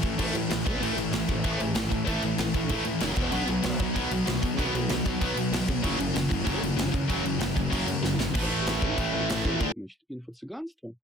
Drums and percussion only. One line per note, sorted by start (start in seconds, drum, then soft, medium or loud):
0.03 kick loud
0.03 crash medium
0.19 kick medium
0.19 crash loud
0.35 crash medium
0.51 snare loud
0.51 crash medium
0.67 kick loud
0.67 crash medium
0.83 crash medium
0.98 crash medium
1.13 snare loud
1.13 crash medium
1.29 kick medium
1.29 crash medium
1.44 kick loud
1.44 crash medium
1.60 crash medium
1.75 snare loud
1.75 crash medium
1.92 kick medium
1.92 crash medium
2.07 kick medium
2.07 crash medium
2.23 crash medium
2.38 snare loud
2.38 crash medium
2.54 kick medium
2.54 crash medium
2.69 kick loud
2.69 crash medium
2.85 crash medium
3.00 snare loud
3.00 crash medium
3.16 kick loud
3.16 crash medium
3.32 crash medium
3.48 crash medium
3.63 snare loud
3.63 crash medium
3.79 kick loud
3.79 crash medium
3.96 kick loud
3.96 crash medium
4.11 crash medium
4.27 snare loud
4.27 crash medium
4.43 kick loud
4.43 crash medium
4.59 kick medium
4.59 crash medium
4.75 crash medium
4.89 snare loud
4.89 crash medium
5.06 kick loud
5.06 crash medium
5.21 kick loud
5.21 crash medium
5.37 crash medium
5.53 snare loud
5.53 crash medium
5.68 kick medium
5.68 crash medium
5.84 kick loud
5.84 crash medium
6.00 crash medium
6.16 snare loud
6.16 crash medium
6.31 kick loud
6.31 crash medium
6.47 kick loud
6.47 crash medium
6.63 crash medium
6.79 snare loud
6.79 crash medium
6.94 kick loud
6.94 crash medium
7.10 kick loud
7.10 crash medium
7.26 crash medium
7.41 snare loud
7.41 crash medium
7.57 kick loud
7.57 crash medium
7.72 kick loud
7.72 crash medium
7.88 crash medium
8.05 snare medium
8.20 snare loud
8.35 kick loud
8.35 crash loud
8.35 crash medium
8.67 snare loud
8.67 crash medium
8.82 kick loud
8.98 kick loud
8.98 crash medium
9.30 snare loud
9.30 crash medium
9.45 kick loud
9.60 kick medium
9.60 crash medium